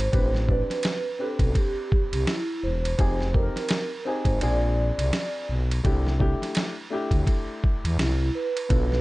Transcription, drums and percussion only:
0.00 ride
0.13 kick, ride
0.35 snare
0.49 kick
0.70 snare, ride
0.83 snare, hi-hat pedal, ride
1.39 kick, ride
1.55 kick, ride
1.92 kick
2.13 ride
2.27 snare, hi-hat pedal, ride
2.85 ride
2.99 kick, ride
3.21 snare
3.34 kick
3.56 snare, ride
3.69 snare, hi-hat pedal, ride
4.25 kick, ride
4.41 ride
4.99 ride
5.13 snare, hi-hat pedal, ride
5.71 ride
5.85 kick, ride
6.07 snare
6.20 kick
6.42 snare, ride
6.55 snare, hi-hat pedal, ride
7.11 kick, ride
7.27 kick, ride
7.64 kick
7.85 ride
7.99 snare, hi-hat pedal, ride
8.57 ride
8.70 kick, ride
8.92 snare

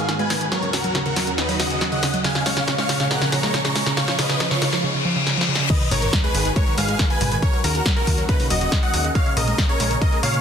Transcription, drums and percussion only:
0.09 snare, closed hi-hat
0.19 closed hi-hat
0.30 snare, open hi-hat, mid tom
0.41 closed hi-hat
0.52 snare, closed hi-hat
0.63 closed hi-hat
0.73 snare, open hi-hat
0.84 closed hi-hat
0.95 snare, closed hi-hat
1.06 closed hi-hat
1.16 snare, open hi-hat
1.27 closed hi-hat
1.38 snare, closed hi-hat
1.49 open hi-hat, mid tom
1.60 snare, open hi-hat
1.70 closed hi-hat
1.81 snare, closed hi-hat
1.92 closed hi-hat
2.03 snare, open hi-hat
2.14 closed hi-hat
2.24 snare, closed hi-hat
2.35 snare, closed hi-hat
2.46 snare, open hi-hat, mid tom
2.57 snare, closed hi-hat
2.68 snare, closed hi-hat
2.78 snare, closed hi-hat
2.89 snare, open hi-hat
3.00 snare, closed hi-hat
3.11 snare, closed hi-hat
3.22 snare, closed hi-hat
3.32 snare, open hi-hat
3.43 snare, closed hi-hat
3.54 snare, closed hi-hat
3.65 snare, closed hi-hat
3.76 snare, open hi-hat, mid tom
3.86 snare, closed hi-hat
3.97 snare, closed hi-hat
4.08 snare, closed hi-hat
4.19 snare, open hi-hat
4.29 snare, closed hi-hat
4.40 snare, closed hi-hat
4.51 snare, closed hi-hat
4.62 snare, open hi-hat
4.73 snare, closed hi-hat
5.27 snare
5.41 snare
5.55 snare
5.70 kick, closed hi-hat, crash
5.81 closed hi-hat
5.91 open hi-hat, mid tom
6.02 closed hi-hat
6.13 kick, snare, closed hi-hat
6.24 closed hi-hat
6.35 open hi-hat
6.45 closed hi-hat
6.56 kick, closed hi-hat
6.67 closed hi-hat
6.78 open hi-hat
6.88 closed hi-hat
6.99 kick, snare, closed hi-hat
7.10 closed hi-hat
7.21 open hi-hat, mid tom
7.32 closed hi-hat
7.42 kick, closed hi-hat
7.53 closed hi-hat
7.64 open hi-hat
7.75 closed hi-hat
7.86 kick, snare, closed hi-hat
7.96 closed hi-hat
8.07 kick, open hi-hat
8.18 closed hi-hat
8.29 kick, closed hi-hat
8.40 open hi-hat, mid tom
8.50 open hi-hat
8.61 closed hi-hat
8.72 kick, snare, closed hi-hat
8.83 closed hi-hat
8.94 open hi-hat
9.04 closed hi-hat
9.15 kick, closed hi-hat
9.26 closed hi-hat
9.37 open hi-hat, mid tom
9.48 closed hi-hat
9.58 kick, snare, closed hi-hat
9.69 closed hi-hat
9.80 open hi-hat
9.91 closed hi-hat
10.01 kick, closed hi-hat
10.12 closed hi-hat
10.23 open hi-hat
10.34 closed hi-hat

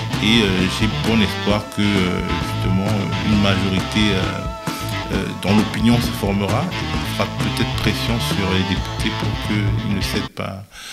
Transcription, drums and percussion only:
0.13 snare, clap, open hi-hat
0.36 kick
0.48 kick
0.59 kick, snare, open hi-hat
0.82 kick, clap
1.04 snare, clap, open hi-hat
1.50 kick, snare, open hi-hat
1.95 snare, clap, open hi-hat
2.18 kick
2.30 kick
2.41 kick, snare, open hi-hat
2.64 kick
2.86 snare, clap, open hi-hat
3.32 kick, snare, open hi-hat
3.77 snare, clap, open hi-hat
4.00 kick
4.12 kick
4.22 kick, snare, open hi-hat
4.45 kick
4.67 snare, clap, open hi-hat
5.12 kick, snare, open hi-hat
5.58 snare, clap, open hi-hat
5.81 kick
5.92 kick
6.03 kick, snare, open hi-hat
6.26 kick
6.48 snare, clap, open hi-hat
6.93 kick, snare, open hi-hat
7.40 snare, clap, open hi-hat
7.62 kick
7.74 kick
7.85 kick, snare, open hi-hat
8.08 kick, clap
8.30 snare, clap, open hi-hat
8.76 kick, floor tom, crash
8.99 kick, floor tom
9.22 snare, floor tom
9.33 kick
9.45 floor tom
9.67 kick, floor tom
9.90 floor tom
10.02 kick
10.13 snare, floor tom

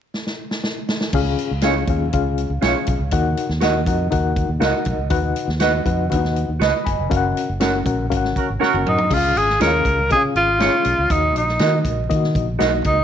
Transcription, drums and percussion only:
0.14 snare
0.27 snare
0.51 snare
0.64 snare
0.89 snare
1.01 snare
1.13 kick, crash
1.39 closed hi-hat
1.61 snare, closed hi-hat
1.87 kick, closed hi-hat
2.13 kick, closed hi-hat
2.38 closed hi-hat
2.62 snare, closed hi-hat
2.87 kick, closed hi-hat
3.11 kick, closed hi-hat
3.37 closed hi-hat
3.50 snare
3.61 snare, closed hi-hat
3.86 kick, closed hi-hat
4.12 kick, closed hi-hat
4.36 kick, closed hi-hat
4.62 snare, closed hi-hat
4.85 kick, closed hi-hat
5.10 kick, closed hi-hat
5.36 closed hi-hat
5.49 snare
5.60 snare, closed hi-hat
5.86 kick, closed hi-hat
6.12 kick, closed hi-hat
6.25 snare
6.36 closed hi-hat
6.61 snare, closed hi-hat
6.86 kick, closed hi-hat
7.11 kick, closed hi-hat
7.37 closed hi-hat
7.60 snare, closed hi-hat
7.86 kick, closed hi-hat
8.12 kick, closed hi-hat
8.25 snare
8.36 kick, closed hi-hat
8.62 snare
8.75 high tom
8.87 mid tom
8.98 floor tom
9.11 kick, crash
9.37 closed hi-hat
9.50 snare
9.61 snare, closed hi-hat
9.85 kick, closed hi-hat
10.10 kick, closed hi-hat
10.36 closed hi-hat
10.60 snare, closed hi-hat
10.85 closed hi-hat
11.10 kick, closed hi-hat
11.36 closed hi-hat
11.48 snare
11.59 snare, closed hi-hat
11.85 kick, closed hi-hat
12.11 kick, closed hi-hat
12.24 snare
12.35 kick, closed hi-hat
12.60 snare, closed hi-hat
12.84 kick, closed hi-hat

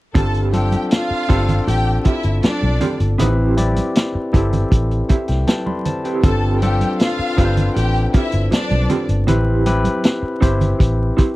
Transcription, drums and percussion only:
0.15 kick, closed hi-hat, muted conga, low conga
0.34 closed hi-hat
0.53 closed hi-hat, muted conga, high conga
0.72 closed hi-hat, high conga
0.91 snare, closed hi-hat
1.30 kick, closed hi-hat, muted conga
1.49 closed hi-hat, low conga
1.68 closed hi-hat, muted conga
2.05 kick, closed hi-hat
2.23 closed hi-hat
2.43 snare, closed hi-hat, muted conga, high conga
2.63 high conga
2.81 closed hi-hat, low conga
3.00 closed hi-hat
3.19 closed hi-hat, low conga
3.58 closed hi-hat, high conga
3.76 closed hi-hat, high conga
3.95 snare, closed hi-hat, muted conga
4.34 kick, closed hi-hat
4.53 closed hi-hat, low conga
4.72 kick, closed hi-hat
4.91 closed hi-hat
5.09 kick, closed hi-hat
5.28 snare, closed hi-hat
5.47 snare, closed hi-hat, muted conga, high conga
5.67 high conga
5.85 closed hi-hat, low conga
6.05 closed hi-hat
6.23 kick, closed hi-hat, muted conga, low conga
6.62 closed hi-hat, high conga
6.81 closed hi-hat, high conga
7.00 snare, closed hi-hat, muted conga
7.38 kick, closed hi-hat, muted conga
7.57 closed hi-hat, low conga
7.76 closed hi-hat
7.96 closed hi-hat
8.14 kick, closed hi-hat
8.32 closed hi-hat
8.52 snare, closed hi-hat, high conga
8.71 closed hi-hat, high conga
8.90 closed hi-hat, low conga
9.09 closed hi-hat
9.28 closed hi-hat, muted conga, low conga
9.66 closed hi-hat, high conga
9.84 closed hi-hat, high conga
10.04 snare, closed hi-hat, muted conga
10.42 kick, closed hi-hat
10.61 closed hi-hat, low conga
10.80 kick, closed hi-hat
11.18 kick, closed hi-hat, muted conga

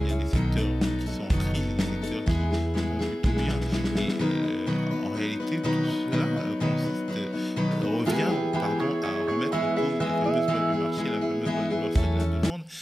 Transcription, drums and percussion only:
0.09 closed hi-hat
0.33 kick, closed hi-hat
0.58 closed hi-hat
0.81 snare, closed hi-hat
1.06 closed hi-hat
1.30 kick, closed hi-hat
1.54 closed hi-hat
1.79 snare, closed hi-hat
2.04 closed hi-hat
2.28 kick, snare
2.52 snare
2.76 snare
3.01 snare
3.24 kick, snare
3.37 snare
3.48 snare
3.60 snare
3.72 snare
3.84 snare
3.95 snare
4.08 snare
11.95 kick, closed hi-hat
12.20 closed hi-hat
12.43 snare, closed hi-hat

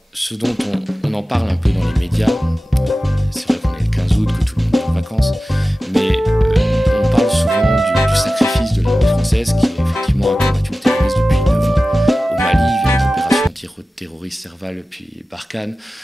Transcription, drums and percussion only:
0.44 snare
0.59 snare
0.74 high tom
0.89 high tom
1.04 mid tom
1.35 floor tom
1.50 floor tom
1.65 kick, crash
1.81 snare
1.95 kick, closed hi-hat
2.13 snare
2.27 snare, closed hi-hat
2.57 closed hi-hat
2.73 kick
2.86 closed hi-hat
3.04 snare
3.17 closed hi-hat
3.35 snare
3.48 snare, closed hi-hat
3.65 kick
3.80 closed hi-hat
3.97 snare
4.11 kick, closed hi-hat
4.27 snare
4.40 kick, closed hi-hat
4.58 snare
4.73 snare, closed hi-hat
5.03 closed hi-hat
5.18 kick
5.33 closed hi-hat
5.50 snare
5.63 closed hi-hat
5.81 snare
5.94 snare, closed hi-hat
6.10 kick
6.25 closed hi-hat
6.41 kick
6.56 kick, crash
6.72 snare
6.85 kick, closed hi-hat
7.03 snare
7.17 snare, closed hi-hat
7.47 closed hi-hat
7.63 kick
7.78 closed hi-hat
7.95 snare
8.08 closed hi-hat
8.27 snare
8.39 snare, closed hi-hat
8.55 kick
8.70 closed hi-hat
8.87 snare
9.01 kick, closed hi-hat
9.17 snare
9.31 kick, closed hi-hat
9.63 snare, closed hi-hat
9.93 closed hi-hat
10.08 kick
10.23 closed hi-hat
10.41 snare
10.54 closed hi-hat
10.72 snare
10.84 snare, closed hi-hat
11.00 kick
11.15 closed hi-hat
11.31 kick, snare
11.46 kick, closed hi-hat
11.62 snare
11.75 kick, closed hi-hat
11.94 snare
12.08 snare, closed hi-hat
12.38 closed hi-hat
12.53 kick
12.68 closed hi-hat
12.85 snare
12.99 closed hi-hat
13.17 snare
13.30 snare, closed hi-hat

